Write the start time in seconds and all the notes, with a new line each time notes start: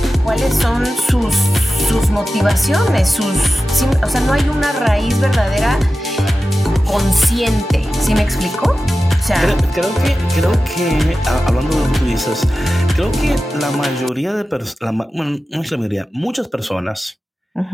Already playing: F1 C3 A3 F4 A4 C5 A5
0.04 snare, closed hi-hat, shaker
0.14 G1 D3 A#3 G4 A#4, kick, closed hi-hat, ride, shaker
0.27 closed hi-hat, shaker
0.38 open hi-hat, ride, shaker
0.49 G1 D5, cross-stick, closed hi-hat, shaker
0.61 kick, clap, closed hi-hat, ride, shaker
0.74 closed hi-hat, shaker
0.85 open hi-hat, ride, shaker
0.99 cross-stick, closed hi-hat, shaker
1.09 G1, kick, closed hi-hat, ride, shaker
1.22 closed hi-hat, shaker
1.32 G2, open hi-hat, ride, shaker
1.45 closed hi-hat, shaker
1.56 kick, clap, closed hi-hat, ride, shaker
1.69 A1, closed hi-hat, shaker
1.79 G1, open hi-hat, ride, shaker
1.93 closed hi-hat, shaker
2.03 kick, closed hi-hat, ride, shaker
2.17 closed hi-hat, shaker
2.27 open hi-hat, ride, shaker
2.40 G2, cross-stick, closed hi-hat, shaker
2.50 kick, clap, closed hi-hat, ride, shaker
2.64 G2, closed hi-hat, shaker
2.74 open hi-hat, ride, shaker
2.87 G2, cross-stick, closed hi-hat, shaker
2.98 kick, closed hi-hat, ride, shaker
3.11 closed hi-hat, shaker
3.21 open hi-hat, ride, shaker
3.35 G1, closed hi-hat, shaker
3.45 kick, clap, closed hi-hat, ride, shaker
3.58 A1, closed hi-hat, shaker
3.69 F1, open hi-hat, ride, shaker
3.82 G1, closed hi-hat, shaker
3.92 G1 A4, kick, closed hi-hat, ride, shaker
4.05 closed hi-hat, shaker
4.16 open hi-hat, ride, shaker
4.29 G1, cross-stick, closed hi-hat, shaker
4.39 kick, clap, closed hi-hat, ride, shaker
4.53 closed hi-hat, shaker
4.63 open hi-hat, ride, shaker
4.76 cross-stick, closed hi-hat, shaker
4.87 G1, kick, closed hi-hat, ride, shaker
5.00 closed hi-hat, shaker
5.10 G2, open hi-hat, ride, shaker
5.24 closed hi-hat, shaker
5.34 kick, clap, closed hi-hat, ride, shaker
5.47 A1, closed hi-hat, shaker
5.57 G1, open hi-hat, ride, shaker
5.71 closed hi-hat, shaker
5.81 kick, closed hi-hat, ride, shaker
5.95 closed hi-hat, shaker
6.05 open hi-hat, ride, shaker
6.18 G2, cross-stick, closed hi-hat, shaker
6.28 kick, clap, closed hi-hat, ride, shaker
6.41 G2, closed hi-hat, shaker
6.52 open hi-hat, ride, shaker
6.65 A1, cross-stick, closed hi-hat, shaker
6.76 kick, closed hi-hat, ride, shaker
6.88 A#1, closed hi-hat, shaker
6.99 A#1, open hi-hat, ride, shaker
7.12 closed hi-hat, shaker
7.23 kick, clap, closed hi-hat, ride, shaker
7.35 closed hi-hat, shaker
7.47 A#1, open hi-hat, ride, shaker
7.60 closed hi-hat, shaker
7.70 F1 C3 A3 F4, kick, closed hi-hat, ride, shaker
7.83 C5, closed hi-hat, shaker
7.93 open hi-hat, ride, shaker
8.07 F1 A5, cross-stick, closed hi-hat, shaker
8.17 kick, clap, closed hi-hat, ride, shaker
8.30 closed hi-hat, shaker
8.40 open hi-hat, ride, shaker
8.53 cross-stick, closed hi-hat, shaker
8.64 F1, kick, closed hi-hat, ride, shaker
8.78 closed hi-hat, shaker
8.88 F2, open hi-hat, ride, shaker
9.01 closed hi-hat, shaker
9.11 kick, clap, closed hi-hat, ride, shaker
9.25 G1, closed hi-hat, shaker
9.35 F1, open hi-hat, ride, shaker
9.48 closed hi-hat, shaker
9.59 kick, closed hi-hat, ride, shaker
9.72 closed hi-hat, shaker
9.83 open hi-hat, ride, shaker
9.96 F2, cross-stick, closed hi-hat, shaker
10.06 kick, clap, closed hi-hat, ride, shaker
10.20 F2, closed hi-hat, shaker
10.30 open hi-hat, ride, shaker
10.43 F2, cross-stick, closed hi-hat, shaker
10.54 kick, closed hi-hat, ride, shaker
10.66 closed hi-hat, shaker
10.76 open hi-hat, ride, shaker
10.90 F1, closed hi-hat, shaker
11.01 kick, clap, closed hi-hat, ride, shaker
11.14 G1, closed hi-hat, shaker
11.25 D#1, open hi-hat, ride, shaker
11.37 F1, closed hi-hat, shaker
11.48 F1 D#4, kick, closed hi-hat, ride, shaker
11.61 closed hi-hat, shaker
11.71 open hi-hat, ride, shaker
11.85 F1, cross-stick, closed hi-hat, shaker
11.95 kick, clap, closed hi-hat, ride, shaker
12.08 closed hi-hat, shaker
12.19 open hi-hat, ride, shaker
12.32 cross-stick, closed hi-hat, shaker
12.42 F1 G5, kick, closed hi-hat, ride, shaker
12.56 closed hi-hat, shaker
12.66 F2, open hi-hat, ride, shaker
12.80 closed hi-hat, shaker
12.90 kick, clap, closed hi-hat, ride, shaker
13.03 G1, closed hi-hat, shaker
13.14 F1, open hi-hat, ride, shaker
13.27 closed hi-hat, shaker
13.37 closed hi-hat, ride, shaker
13.50 closed hi-hat, shaker
13.61 open hi-hat, ride, shaker
13.74 cross-stick, closed hi-hat, shaker
13.84 clap, closed hi-hat, ride, shaker
13.98 closed hi-hat, shaker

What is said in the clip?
cuáles son sus, sus motivaciones, sus, o sea, no hay una raíz verdadera consciente. ¿Sí me explico? O sea, creo, que, creo que, hablando de lo que tú dices, creo que la mayoría de personas, bueno, no es la mayoría, muchas personas